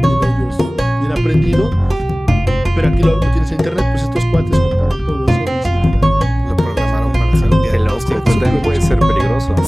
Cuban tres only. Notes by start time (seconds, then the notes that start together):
0.04 C#5
0.22 C#4
0.60 A#4
0.78 C#4
1.16 F4
1.53 C5
1.90 G4
2.28 F4
2.47 C4
2.65 F4
3.03 C#5
3.22 C#4
3.60 A#4
3.78 C#4
4.16 F4
4.53 C5
4.91 G4
5.28 F4
5.47 C4
5.65 F4
6.03 C#5
6.21 C#4
6.58 A#4
6.77 C#4
7.14 F4
7.52 C5
7.89 G4
8.26 F4
8.45 C4
8.64 F4
9.01 C#5
9.20 C#4
9.58 A#4